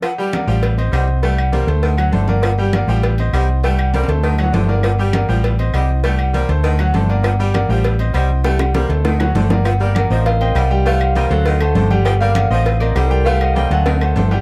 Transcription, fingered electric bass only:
X:1
M:4/4
L:1/8
Q:1/4=200
K:Gm
V:1 name="Fingered electric bass" clef=bass
z3 A,,,3 C,,2- | C,,3 D,,3 G,,,2- | G,,,3 A,,,3 C,,2- | C,,3 D,,3 G,,,2- |
G,,,3 A,,,3 C,,2- | C,,3 D,,3 G,,,2- | G,,,3 A,,,3 C,,2- | C,,3 D,,3 G,,,2- |
G,,,3 A,,,3 C,,2- | C,,3 D,,3 G,,,2- | G,,,3 A,,,3 C,,2- | C,,3 D,,3 G,,,2 |]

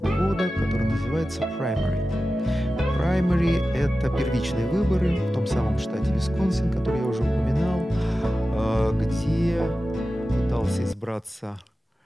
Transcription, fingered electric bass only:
X:1
M:4/4
L:1/16
Q:1/4=88
K:F#m
V:1 name="Fingered electric bass" clef=bass
F,,,2 z F,,,3 E,,,3 z F,,,4 B,,,2 | C,,3 C,, B,,,2 B,,,6 C,,2 G,,2 | C,,2 z C,,3 B,,,3 z C,,4 A,,,2 | B,,,3 B,,, A,,,2 A,,,6 B,,,2 F,,2 |]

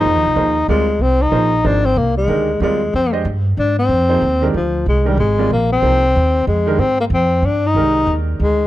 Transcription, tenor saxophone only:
X:1
M:3/4
L:1/8
Q:"Swing" 1/4=187
K:Fdor
V:1 name="Tenor saxophone"
E4 A,2 | C E3 D C | B, A,3 A,2 | C z3 D C- |
C4 F,2 | A, G, A,2 B, C- | C4 A,2 | C B, C2 D E- |
E2 z2 A,2 |]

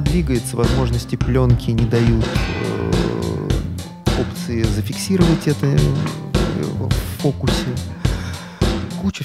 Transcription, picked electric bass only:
X:1
M:4/4
L:1/16
Q:1/4=105
K:Cmix
V:1 name="Picked electric bass" clef=bass
C,,2 C,2 C,,2 C,2 C,,2 C, C,, C,2 C,, C, | F,,2 F, F,, F,2 F,, F, F,,2 F,2 F,,2 F, F,, | G,,2 G, G,, G,2 G,, G, G,,2 G,2 G,,2 G, G,, | F,,2 F, F,, F,2 F,, F, F,,2 F,2 F,,2 F, F,, |]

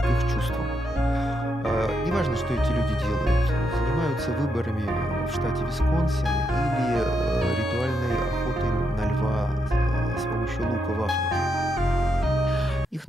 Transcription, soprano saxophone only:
X:1
M:7/8
L:1/16
Q:1/4=130
K:Fm
V:1 name="Soprano saxophone"
d3 c d3 e f4 z2 | z2 A2 c2 d2 e4 c2 | d2 B8- B2 z2 | z12 a2 |
f4 e4 d4 c2- | c8 z6 | z12 a2 | g4 f4 e4 d2 |]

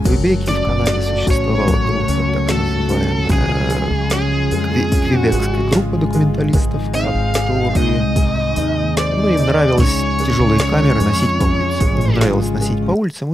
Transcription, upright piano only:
X:1
M:4/4
L:1/8
Q:1/4=74
K:F#m
V:1 name="Upright piano"
F, C, F C F C F C | C, G, C G, C G, ^E G, | G, ^D G D G D ^B D | C, G, C G, C G, ^E G, |]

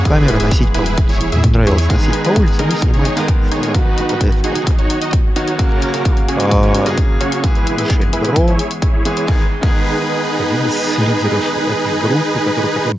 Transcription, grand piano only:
X:1
M:4/4
L:1/16
Q:1/4=130
K:G#m
V:1 name="Grand piano"
[E,G,B,G]12- [E,G,B,G]2 z2 | [D,G,B,G]8- [D,G,B,G]3 [D,G,B,A]4- [D,G,B,A] | [D,F,B,F]12- [D,F,B,F]2 [D,F,B,F]2 | [C,F,A,F]8- [C,F,A,F]3 [C,F,A,G]4- [C,F,A,G] |
[E,G,B,G]12- [E,G,B,G]2 [E,G,B,G]2 | [D,G,B,G] z2 [D,G,B,G]12- [D,G,B,G]- | [D,G,B,G]16 |]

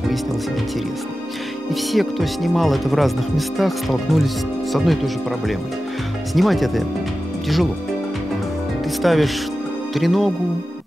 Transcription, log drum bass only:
X:1
M:4/4
L:1/16
Q:"Swing 16ths" 1/4=111
K:Fm
V:1 name="Log drum bass" clef=bass
C,,3 C,,3 z8 z2 | F,,,3 F,,,3 F,,,4 z3 C,, A,,,2 | F,,,3 F,,,3 z6 A,,,2 F,,,2 | =E,,3 E,,3 E,,4 z3 G,, E,,2 |
C,,3 C,,3 z8 z2 |]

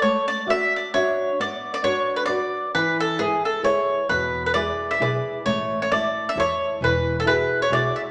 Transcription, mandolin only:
X:1
M:3/4
L:1/16
Q:"Swing" 1/4=133
K:Emix
V:1 name="Mandolin"
c2 d2 e2 d2 c4 | d3 d c3 B d4 | B2 A2 G2 A2 c4 | B3 B d3 e d4 |
c3 c d3 e c4 | B3 A B3 c d2 e z |]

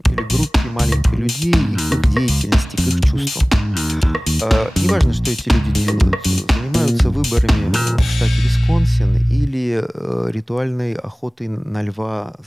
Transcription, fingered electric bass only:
X:1
M:4/4
L:1/16
Q:1/4=121
K:Bbm
V:1 name="Fingered electric bass" clef=bass
B,,, z B,,, z3 D,,2 B,,, B,, z2 A,,2 E,,2 | D,, z D,, z3 F,,2 D,, D, z2 A,,2 E,,2 | E,, z E,, z3 G,,2 E,, B,,, z2 D,,2 A,,2 | G,, z G,, z3 B,,2 G,, G,,, z2 E,,2 B,,2 |
B,,,12 z4 | z16 |]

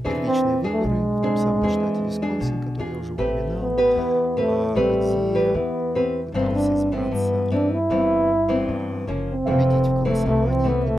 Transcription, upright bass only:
X:1
M:4/4
L:1/8
Q:1/4=153
K:Am
V:1 name="Upright bass" clef=bass
E,,4 B,,,4 | E,,4 B,,,2 E,,2 | A,,,4 E,,4 | A,,,4 E,,4 |
G,,,4 G,,4 | G,,,4 G,,2 ^F,,,2 | F,,,4 C,,4 |]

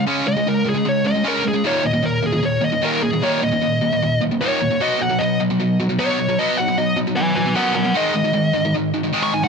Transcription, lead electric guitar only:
X:1
M:4/4
L:1/16
Q:1/4=152
K:Ebm
V:1 name="Lead electric guitar"
z2 e2 B2 A2 d2 e2 B2 A2 | d2 e2 B2 A2 d2 e2 B2 A2 | d2 e8 z2 d4 | e2 ^f2 e2 z6 d4 |
e2 ^f2 e2 z2 [=Ba]2 [Ba]2 [_Bf]2 [Bf]2 | e8 z4 z d' a g |]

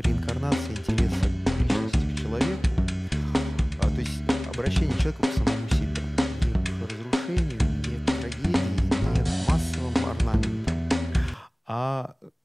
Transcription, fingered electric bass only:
X:1
M:4/4
L:1/16
Q:"Swing 16ths" 1/4=127
K:Dlyd
V:1 name="Fingered electric bass" clef=bass
E,,6 z A,, F,,4 E,,,2 A,, z | D,,6 z F,,2 z D,,4- D,, z | D,,6 z F,,2 z6 z | D,,6 z F,,2 z6 z |
D,,6 z F,, F,,4 A,,,2 F,, z | E,,6 z A,,2 z E,,4- E,, z |]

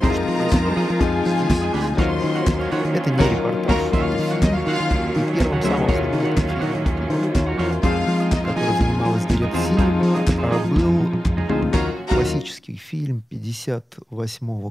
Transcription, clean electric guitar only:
X:1
M:4/4
L:1/16
Q:1/4=123
K:Ebdor
V:1 name="Clean electric guitar"
[EAc] z2 [EAe] z [EAc] [EAe] z6 [EAe] [EAc]2 | [Gdf] z2 [Gdg] z [Gdf] [Gdg] z3 [Gdg]2 z2 [Gdf]2 | [Gdf]2 z [Gdg] z [Gdf] [Gdg] z6 [Gdg] [Gdf]2 | [Gdf] z2 [Gdg] z [Gdf] [Gdg] z6 [Gdg] [Gdf] z |
[EAc] z2 [EAe] z [EAc] [EAe] z6 [EAe] [EAc] z | [EAc] z2 [EAe] z [EAc] [EAe] z6 [EAe] [EAc] z | [Gdf] z2 [Gdf] z12 |]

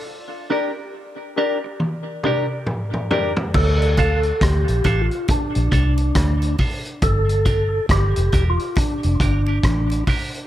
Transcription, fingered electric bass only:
X:1
M:4/4
L:1/16
Q:"Swing 16ths" 1/4=69
K:Dm
V:1 name="Fingered electric bass" clef=bass
z16 | D,,4 D,, B,,, A,,, z2 B,,, C,,2 D,,2 z2 | G,,,4 G,,, F,,, E,,, z2 F,,, G,,,2 A,,,2 z2 |]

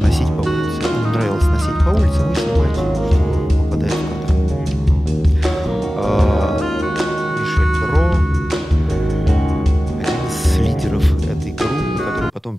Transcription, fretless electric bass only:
X:1
M:4/4
L:1/16
Q:"Swing 16ths" 1/4=78
K:Ebm
V:1 name="Fretless electric bass" clef=bass
E,,4 z6 D,,2 z E,, A,,,2 | D,,2 z E,,2 z G,, D, D,,2 E,, z2 C,, z B,,, | E,,4 z6 D,,2 z E,, A,,,2 | D,,2 z E,,2 z G,, D, D,,2 E,, z2 C,, z B,,, |]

